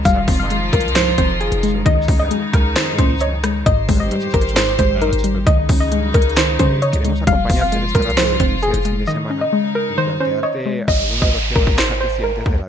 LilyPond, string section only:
\new Staff \with { instrumentName = "String section" } { \time 4/4 \key aes \major \tempo 4 = 133 <ees f f'>1 | <des ees'>1 | <g' c''>1 | <des ees'>1 |
<f f'>1 | <des ees'>1 | r1 | }